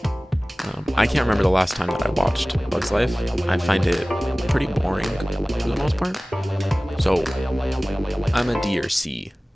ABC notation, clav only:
X:1
M:4/4
L:1/16
Q:"Swing 16ths" 1/4=108
K:Gdor
V:1 name="Clav"
[EGAc] z12 [EGAc]3 | [FGBd] z12 [FGBd]3 | [EABd] z12 [EABd] z2 | [EFAc] z12 [EFAc]3 |]